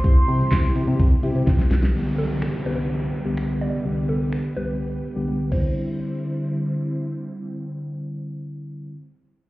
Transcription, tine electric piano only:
\new Staff \with { instrumentName = "Tine electric piano" } { \time 4/4 \key c \major \tempo 4 = 126 <c' e' g'>8. r16 <c' e' g'>4 r8 <c' e' g'>4 r8 | <c, d g b g'>4 r8 <c, d g b g'>8. r8 <c, d g b g'>8. r8 | <c, d g b g'>4 r8 <c, d g b g'>8. r8 <c, d g b g'>8. <d g c' e'>8~ | <d g c' e'>1~ |
<d g c' e'>1 | }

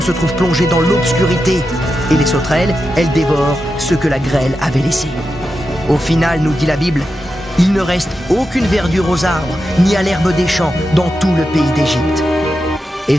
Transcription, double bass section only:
\new Staff \with { instrumentName = "Double bass section" } { \clef bass \time 5/4 \key b \dorian \tempo 4 = 70 b,,4 b,,4 b,,4 b,,4 b,,4 | b,,4 b,,4 b,,4 b,,4 b,,4 | \key ees \minor ees,16 ees,16 ees,16 ees,16 r16 ees,16 ees,16 ees,16 ees,16 ees,16 ees,16 r8 ees,16 r16 ees,16 ees,16 ees,16 ees,16 ees,16 | }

